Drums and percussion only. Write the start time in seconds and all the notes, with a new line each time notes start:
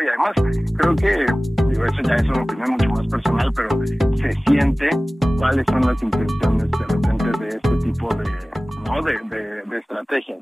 0.37 kick, shaker
0.53 shaker
0.67 shaker
0.83 cross-stick, shaker
0.98 kick, shaker
1.13 shaker
1.27 cross-stick, shaker
1.44 shaker
1.58 kick, shaker
1.74 shaker
1.88 cross-stick, shaker
2.05 shaker
2.18 kick, shaker
2.35 shaker
2.49 cross-stick, shaker
2.66 shaker
2.80 kick, shaker
2.96 shaker
3.10 shaker
3.25 cross-stick, shaker
3.40 kick, shaker
3.55 shaker
3.70 cross-stick, shaker
3.86 shaker
4.00 kick, shaker
4.17 shaker
4.31 shaker
4.47 cross-stick, shaker
4.61 kick, shaker
4.77 shaker
4.92 shaker
5.08 shaker
5.22 kick, high agogo, shaker
5.38 shaker
5.52 shaker
5.67 cross-stick, shaker
5.83 kick, high agogo, shaker
5.98 shaker
6.12 cross-stick, shaker
6.29 high agogo, shaker
6.43 kick, shaker
6.59 shaker
6.73 cross-stick, high agogo, shaker
6.90 shaker
7.03 kick, low woodblock, shaker
7.19 high agogo, shaker
7.34 cross-stick, shaker
7.51 shaker
7.64 kick, high agogo, shaker
7.81 shaker
7.95 shaker
8.10 cross-stick, shaker
8.25 kick, high agogo, shaker
8.40 shaker
8.55 cross-stick, shaker
8.71 high agogo, shaker
8.86 kick, shaker
9.02 shaker
9.16 cross-stick, high agogo, shaker
9.32 cross-stick, shaker